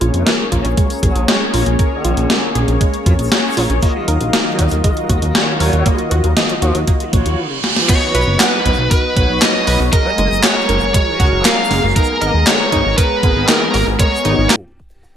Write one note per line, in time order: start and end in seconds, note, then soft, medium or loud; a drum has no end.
0.00 0.11 A#1 medium
0.00 3.79 A#3 medium
0.00 3.79 C#4 medium
0.00 0.10 F4 medium
0.00 1.25 G#4 medium
0.00 3.79 G#4 medium
0.00 1.25 A#4 medium
0.00 1.25 C#5 medium
0.00 closed hi-hat medium
0.14 0.24 F2 medium
0.14 closed hi-hat soft
0.27 0.42 A#4 medium
0.27 snare loud
0.27 closed hi-hat medium
0.52 0.62 A#1 medium
0.52 0.75 F4 medium
0.52 kick medium
0.52 closed hi-hat medium
0.65 0.75 A#1 medium
0.65 closed hi-hat soft
0.77 0.87 G#3 medium
0.77 kick loud
0.77 closed hi-hat medium
0.90 closed hi-hat soft
1.03 1.13 A#1 medium
1.03 1.26 G#4 medium
1.03 kick loud
1.03 closed hi-hat medium
1.16 1.26 A#1 medium
1.16 closed hi-hat soft
1.28 1.44 G#3 loud
1.28 1.76 G#4 medium
1.28 1.76 A#4 medium
1.28 1.76 C#5 loud
1.28 snare loud
1.28 closed hi-hat medium
1.54 1.64 A#1 medium
1.54 1.63 F4 medium
1.54 open hi-hat medium
1.66 1.77 A#1 medium
1.66 closed hi-hat soft
1.79 3.29 G#4 medium
1.79 1.95 A#4 medium
1.79 3.29 A#4 medium
1.79 3.29 C#5 medium
1.79 kick loud
1.79 closed hi-hat medium
2.05 2.15 A#1 medium
2.05 2.28 F4 medium
2.05 closed hi-hat medium
2.17 2.27 A#1 medium
2.17 closed hi-hat soft
2.30 2.39 G#3 medium
2.30 snare loud
2.30 closed hi-hat medium
2.55 2.66 A#1 medium
2.55 2.79 G#4 medium
2.55 closed hi-hat medium
2.68 2.78 A#1 medium
2.68 closed hi-hat soft
2.81 2.96 G#3 medium
2.81 kick loud
2.81 closed hi-hat medium
2.94 closed hi-hat soft
3.06 3.16 F2 medium
3.06 3.15 F4 medium
3.06 kick loud
3.06 closed hi-hat medium
3.19 3.29 A#1 medium
3.19 closed hi-hat soft
3.32 3.80 G#4 loud
3.32 3.47 A#4 medium
3.32 3.80 A#4 medium
3.32 3.80 C#5 loud
3.32 snare loud
3.32 closed hi-hat medium
3.57 3.67 A#1 medium
3.57 3.80 F4 medium
3.57 open hi-hat medium
3.70 3.80 A#1 medium
3.70 closed hi-hat soft
3.82 7.35 D#3 medium
3.82 7.35 F#3 medium
3.82 3.92 A#3 medium
3.82 7.35 D#4 medium
3.82 5.32 F4 medium
3.82 5.32 F#4 medium
3.82 7.35 A#4 medium
3.82 5.32 D#5 medium
3.82 7.35 F5 medium
3.82 kick loud
3.82 closed hi-hat medium
4.08 4.18 D#2 medium
4.08 4.31 A#4 medium
4.08 closed hi-hat medium
4.21 4.31 A#1 medium
4.21 closed hi-hat soft
4.33 4.49 A#3 loud
4.33 snare loud
4.33 closed hi-hat medium
4.59 4.69 D#2 medium
4.59 4.68 F#4 medium
4.59 kick medium
4.59 closed hi-hat medium
4.71 4.82 D#2 medium
4.71 closed hi-hat soft
4.84 5.00 D#5 medium
4.84 kick loud
4.84 closed hi-hat medium
4.97 closed hi-hat soft
5.09 5.20 D#2 medium
5.09 5.33 F#4 medium
5.09 kick loud
5.09 closed hi-hat medium
5.22 5.33 D#2 medium
5.22 closed hi-hat medium
5.35 5.44 A#3 medium
5.35 5.83 F4 loud
5.35 5.83 F#4 medium
5.35 5.83 C#5 loud
5.35 snare loud
5.35 closed hi-hat medium
5.60 5.71 D#2 loud
5.60 5.84 A#4 medium
5.60 open hi-hat medium
5.73 5.83 D#2 medium
5.73 closed hi-hat soft
5.86 6.01 A#3 loud
5.86 7.11 F4 medium
5.86 7.11 F#4 medium
5.86 7.11 D#5 medium
5.86 kick loud
5.86 closed hi-hat medium
5.98 closed hi-hat soft
6.11 6.22 D#2 medium
6.11 6.21 F#4 medium
6.11 closed hi-hat medium
6.24 6.34 D#2 medium
6.24 closed hi-hat medium
6.37 6.52 D#5 medium
6.37 snare loud
6.37 closed hi-hat medium
6.49 closed hi-hat soft
6.62 6.72 D#2 medium
6.62 6.85 F#4 medium
6.62 closed hi-hat medium
6.75 6.85 D#2 medium
6.75 closed hi-hat medium
6.87 6.97 A#3 medium
6.87 kick loud
6.87 closed hi-hat medium
6.87 reverse cymbal medium
7.00 closed hi-hat soft
7.13 7.23 A#1 medium
7.13 7.28 A#3 medium
7.13 7.39 F4 medium
7.13 7.39 F#4 medium
7.13 7.39 C#5 loud
7.13 kick loud
7.13 closed hi-hat medium
7.26 7.36 D#2 medium
7.26 closed hi-hat medium
7.64 snare medium
7.76 snare medium
7.89 11.92 F#3 medium
7.89 8.12 B3 medium
7.89 9.91 B3 medium
7.89 9.91 D#4 medium
7.89 9.14 F#4 medium
7.89 9.14 B4 medium
7.89 8.40 C#5 medium
7.89 9.14 D#5 medium
7.89 kick loud
7.89 closed hi-hat loud
7.89 crash loud
8.15 8.25 B1 medium
8.15 8.38 B4 loud
8.15 closed hi-hat medium
8.28 8.38 F#1 medium
8.40 8.90 B4 medium
8.40 8.56 F#5 loud
8.40 snare loud
8.40 clap loud
8.40 closed hi-hat loud
8.66 8.76 B1 loud
8.66 8.89 B3 medium
8.66 kick medium
8.66 closed hi-hat medium
8.78 8.89 B1 medium
8.91 9.06 B4 medium
8.91 9.44 B4 loud
8.91 kick loud
8.91 closed hi-hat loud
9.16 9.27 B1 loud
9.16 9.90 F#4 medium
9.16 9.90 B4 medium
9.16 9.90 C#5 loud
9.16 9.26 F#5 medium
9.16 kick loud
9.16 closed hi-hat medium
9.29 9.39 B1 medium
9.42 9.65 B3 medium
9.42 9.77 D#5 loud
9.42 snare loud
9.42 clap loud
9.42 closed hi-hat loud
9.67 9.77 B1 loud
9.67 9.90 B4 loud
9.67 open hi-hat medium
9.80 9.90 B1 medium
9.93 14.56 G#3 medium
9.93 11.17 F#4 medium
9.93 11.17 G#4 medium
9.93 10.08 A#4 loud
9.93 11.17 A#4 medium
9.93 10.45 D#5 loud
9.93 14.56 A#5 medium
9.93 kick loud
9.93 closed hi-hat loud
10.18 10.28 F#1 loud
10.18 10.41 G#3 medium
10.18 closed hi-hat medium
10.31 10.41 F#1 medium
10.44 10.59 F#4 medium
10.44 10.93 C#5 loud
10.44 snare loud
10.44 clap loud
10.44 closed hi-hat medium
10.69 10.79 F#1 medium
10.69 10.78 A#4 medium
10.69 closed hi-hat medium
10.82 10.92 F#1 medium
10.94 11.18 G#3 medium
10.94 11.47 C#5 loud
10.94 kick loud
10.94 closed hi-hat loud
11.20 11.30 C#2 loud
11.20 11.43 F#4 loud
11.20 11.93 F#4 medium
11.20 11.93 G#4 medium
11.20 11.93 A#4 loud
11.20 kick loud
11.20 closed hi-hat medium
11.33 11.43 F#1 medium
11.45 11.61 A#4 loud
11.45 11.81 F5 loud
11.45 snare loud
11.45 clap loud
11.45 closed hi-hat loud
11.71 11.81 F#1 medium
11.71 11.94 G#3 medium
11.71 open hi-hat medium
11.83 11.94 F#1 medium
11.96 14.56 B3 medium
11.96 13.21 B3 medium
11.96 12.12 D#4 medium
11.96 13.21 G#4 medium
11.96 12.20 A#4 loud
11.96 13.21 A#4 medium
11.96 kick loud
11.96 closed hi-hat loud
12.21 12.32 G#1 medium
12.21 12.31 A#4 medium
12.21 12.48 D#5 loud
12.21 closed hi-hat medium
12.34 12.44 D#2 medium
12.47 12.70 G#3 medium
12.47 12.97 C#5 loud
12.47 snare loud
12.47 clap loud
12.47 closed hi-hat loud
12.72 12.83 G#1 loud
12.72 12.96 D#4 loud
12.72 kick medium
12.72 closed hi-hat medium
12.85 12.95 G#1 medium
12.98 13.13 A#4 loud
12.98 13.45 B4 loud
12.98 kick loud
12.98 closed hi-hat loud
13.23 13.33 G#1 loud
13.23 13.46 G#3 medium
13.23 13.96 B3 loud
13.23 13.96 G#4 medium
13.23 13.96 A#4 loud
13.23 kick loud
13.23 closed hi-hat medium
13.36 13.46 G#1 medium
13.49 13.64 D#4 medium
13.49 13.84 A#4 medium
13.49 snare loud
13.49 clap medium
13.49 closed hi-hat loud
13.74 13.84 G#1 medium
13.74 13.83 A#4 medium
13.74 open hi-hat medium
13.87 13.97 G#1 medium
13.99 14.23 G#3 medium
13.99 14.56 B3 medium
13.99 14.56 G#4 medium
13.99 14.56 A#4 medium
13.99 14.47 C#5 loud
13.99 kick loud
13.99 closed hi-hat medium
14.25 14.35 G#1 medium
14.25 14.48 D#4 loud
14.25 closed hi-hat medium
14.38 14.48 G#1 medium
14.50 14.56 A#4 loud
14.50 14.56 B4 medium
14.50 snare loud
14.50 clap medium
14.50 closed hi-hat medium